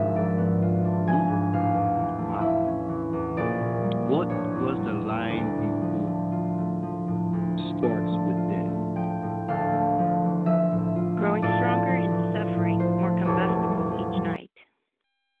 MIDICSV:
0, 0, Header, 1, 2, 480
1, 0, Start_track
1, 0, Key_signature, -1, "minor"
1, 0, Tempo, 910470
1, 779, Time_signature, 4, 2, 24, 8
1, 1262, Tempo, 947867
1, 2222, Tempo, 1020408
1, 3662, Tempo, 1075269
1, 4622, Tempo, 978793
1, 5102, Tempo, 923077
1, 7122, End_track
2, 0, Start_track
2, 0, Title_t, "Harp"
2, 0, Program_c, 0, 46
2, 0, Note_on_c, 0, 32, 50
2, 0, Note_on_c, 0, 44, 45
2, 0, Note_on_c, 0, 53, 39
2, 0, Note_on_c, 0, 59, 49
2, 0, Note_on_c, 0, 62, 46
2, 0, Note_on_c, 0, 65, 47
2, 0, Note_on_c, 0, 76, 98
2, 0, Note_on_c, 0, 80, 94
2, 73, Note_off_c, 0, 44, 0
2, 78, Note_on_c, 0, 44, 42
2, 83, Note_on_c, 0, 74, 69
2, 193, Note_off_c, 0, 59, 0
2, 200, Note_on_c, 0, 59, 46
2, 238, Note_off_c, 0, 76, 0
2, 320, Note_off_c, 0, 65, 0
2, 326, Note_on_c, 0, 65, 49
2, 439, Note_off_c, 0, 62, 0
2, 445, Note_on_c, 0, 62, 45
2, 558, Note_off_c, 0, 53, 0
2, 559, Note_off_c, 0, 80, 0
2, 563, Note_on_c, 0, 53, 41
2, 567, Note_on_c, 0, 80, 75
2, 672, Note_off_c, 0, 44, 0
2, 678, Note_on_c, 0, 44, 36
2, 805, Note_on_c, 0, 33, 51
2, 808, Note_off_c, 0, 32, 0
2, 808, Note_off_c, 0, 44, 0
2, 808, Note_off_c, 0, 59, 0
2, 808, Note_off_c, 0, 74, 0
2, 809, Note_on_c, 0, 77, 79
2, 811, Note_off_c, 0, 53, 0
2, 811, Note_off_c, 0, 62, 0
2, 811, Note_off_c, 0, 65, 0
2, 811, Note_off_c, 0, 80, 0
2, 919, Note_on_c, 0, 40, 42
2, 1038, Note_on_c, 0, 52, 45
2, 1151, Note_on_c, 0, 57, 41
2, 1268, Note_on_c, 0, 64, 47
2, 1270, Note_on_c, 0, 76, 59
2, 1391, Note_on_c, 0, 61, 44
2, 1506, Note_off_c, 0, 52, 0
2, 1512, Note_on_c, 0, 52, 43
2, 1607, Note_off_c, 0, 77, 0
2, 1628, Note_off_c, 0, 40, 0
2, 1634, Note_on_c, 0, 40, 41
2, 1756, Note_on_c, 0, 74, 69
2, 1759, Note_on_c, 0, 34, 53
2, 1760, Note_off_c, 0, 64, 0
2, 1760, Note_off_c, 0, 76, 0
2, 1762, Note_off_c, 0, 57, 0
2, 1762, Note_off_c, 0, 61, 0
2, 1764, Note_off_c, 0, 52, 0
2, 1765, Note_off_c, 0, 40, 0
2, 1769, Note_off_c, 0, 33, 0
2, 1872, Note_on_c, 0, 46, 35
2, 1986, Note_on_c, 0, 55, 37
2, 2104, Note_on_c, 0, 62, 41
2, 2225, Note_on_c, 0, 73, 63
2, 2228, Note_on_c, 0, 33, 44
2, 2242, Note_off_c, 0, 62, 0
2, 2246, Note_off_c, 0, 46, 0
2, 2248, Note_off_c, 0, 74, 0
2, 2249, Note_off_c, 0, 34, 0
2, 2346, Note_on_c, 0, 40, 35
2, 2452, Note_off_c, 0, 55, 0
2, 2458, Note_on_c, 0, 55, 33
2, 2567, Note_on_c, 0, 57, 29
2, 2695, Note_on_c, 0, 38, 45
2, 2698, Note_on_c, 0, 74, 56
2, 2714, Note_off_c, 0, 73, 0
2, 2715, Note_off_c, 0, 33, 0
2, 2715, Note_off_c, 0, 55, 0
2, 2718, Note_off_c, 0, 40, 0
2, 2824, Note_on_c, 0, 45, 31
2, 2938, Note_on_c, 0, 53, 37
2, 3052, Note_off_c, 0, 57, 0
2, 3058, Note_on_c, 0, 57, 32
2, 3176, Note_on_c, 0, 65, 36
2, 3293, Note_off_c, 0, 57, 0
2, 3299, Note_on_c, 0, 57, 35
2, 3409, Note_off_c, 0, 53, 0
2, 3414, Note_on_c, 0, 53, 34
2, 3526, Note_off_c, 0, 45, 0
2, 3532, Note_on_c, 0, 45, 32
2, 3646, Note_off_c, 0, 38, 0
2, 3651, Note_on_c, 0, 38, 41
2, 3761, Note_off_c, 0, 53, 0
2, 3766, Note_on_c, 0, 53, 31
2, 3866, Note_off_c, 0, 74, 0
2, 3867, Note_off_c, 0, 45, 0
2, 3870, Note_off_c, 0, 65, 0
2, 3871, Note_on_c, 0, 45, 31
2, 3873, Note_on_c, 0, 74, 57
2, 3874, Note_on_c, 0, 65, 44
2, 3878, Note_on_c, 0, 69, 42
2, 3995, Note_off_c, 0, 57, 0
2, 4001, Note_on_c, 0, 57, 32
2, 4111, Note_off_c, 0, 65, 0
2, 4116, Note_on_c, 0, 65, 33
2, 4247, Note_off_c, 0, 57, 0
2, 4253, Note_on_c, 0, 57, 36
2, 4374, Note_off_c, 0, 53, 0
2, 4378, Note_on_c, 0, 53, 32
2, 4380, Note_on_c, 0, 79, 56
2, 4493, Note_off_c, 0, 45, 0
2, 4498, Note_on_c, 0, 45, 29
2, 4608, Note_off_c, 0, 38, 0
2, 4612, Note_on_c, 0, 38, 48
2, 4613, Note_off_c, 0, 69, 0
2, 4614, Note_on_c, 0, 77, 63
2, 4615, Note_off_c, 0, 74, 0
2, 4618, Note_on_c, 0, 69, 50
2, 4620, Note_on_c, 0, 74, 48
2, 4635, Note_off_c, 0, 45, 0
2, 4726, Note_off_c, 0, 57, 0
2, 4732, Note_on_c, 0, 57, 45
2, 4786, Note_off_c, 0, 79, 0
2, 4854, Note_off_c, 0, 53, 0
2, 4860, Note_on_c, 0, 53, 47
2, 4983, Note_on_c, 0, 52, 38
2, 5085, Note_off_c, 0, 53, 0
2, 5091, Note_on_c, 0, 53, 40
2, 5093, Note_on_c, 0, 76, 81
2, 5187, Note_off_c, 0, 52, 0
2, 5223, Note_on_c, 0, 45, 41
2, 5344, Note_off_c, 0, 65, 0
2, 5350, Note_on_c, 0, 65, 48
2, 5458, Note_off_c, 0, 57, 0
2, 5464, Note_on_c, 0, 57, 44
2, 5585, Note_off_c, 0, 74, 0
2, 5586, Note_off_c, 0, 45, 0
2, 5589, Note_off_c, 0, 65, 0
2, 5591, Note_off_c, 0, 69, 0
2, 5591, Note_on_c, 0, 45, 47
2, 5592, Note_on_c, 0, 74, 89
2, 5594, Note_on_c, 0, 65, 65
2, 5599, Note_on_c, 0, 69, 66
2, 5696, Note_off_c, 0, 57, 0
2, 5703, Note_on_c, 0, 57, 41
2, 5828, Note_off_c, 0, 53, 0
2, 5835, Note_on_c, 0, 53, 45
2, 5918, Note_off_c, 0, 76, 0
2, 5948, Note_on_c, 0, 52, 36
2, 6060, Note_off_c, 0, 53, 0
2, 6066, Note_on_c, 0, 53, 44
2, 6153, Note_off_c, 0, 52, 0
2, 6175, Note_off_c, 0, 45, 0
2, 6181, Note_on_c, 0, 45, 49
2, 6300, Note_off_c, 0, 65, 0
2, 6305, Note_on_c, 0, 65, 50
2, 6307, Note_on_c, 0, 72, 65
2, 6419, Note_off_c, 0, 57, 0
2, 6425, Note_on_c, 0, 57, 43
2, 6541, Note_on_c, 0, 28, 55
2, 6544, Note_on_c, 0, 73, 79
2, 6545, Note_off_c, 0, 69, 0
2, 6545, Note_on_c, 0, 40, 58
2, 6549, Note_on_c, 0, 67, 61
2, 6552, Note_on_c, 0, 69, 60
2, 6562, Note_off_c, 0, 77, 0
2, 6563, Note_off_c, 0, 38, 0
2, 6564, Note_off_c, 0, 45, 0
2, 6566, Note_off_c, 0, 65, 0
2, 6567, Note_off_c, 0, 53, 0
2, 6570, Note_off_c, 0, 74, 0
2, 6658, Note_off_c, 0, 57, 0
2, 6664, Note_on_c, 0, 57, 44
2, 6712, Note_off_c, 0, 72, 0
2, 6773, Note_on_c, 0, 55, 44
2, 6884, Note_on_c, 0, 53, 38
2, 7002, Note_off_c, 0, 55, 0
2, 7008, Note_on_c, 0, 55, 46
2, 7093, Note_off_c, 0, 53, 0
2, 7122, Note_off_c, 0, 28, 0
2, 7122, Note_off_c, 0, 40, 0
2, 7122, Note_off_c, 0, 55, 0
2, 7122, Note_off_c, 0, 57, 0
2, 7122, Note_off_c, 0, 67, 0
2, 7122, Note_off_c, 0, 69, 0
2, 7122, Note_off_c, 0, 73, 0
2, 7122, End_track
0, 0, End_of_file